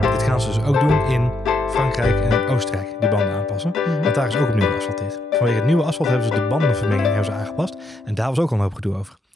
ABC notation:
X:1
M:4/4
L:1/16
Q:1/4=105
K:C
V:1 name="Ukulele"
[EGAc]4- [EGAc] [EAc] [EGAc]4 [EGAc]2 [EGAc]2 [DGBd]2 | [DGBd]4- [DGBd] [DGd] [DGBd]4 [DGBd]2 [DGBd]2 [DGBd]2 | [DGBd]4- [DGBd] [DGd] [DGBd]4 [DGBd]2 [DGBd]2 [DGBd]2 | [CEGd]16 |]
V:2 name="Upright bass" clef=bass
A,,,4- A,,, z G,,,8 G,,,2 | z16 | z16 | z16 |]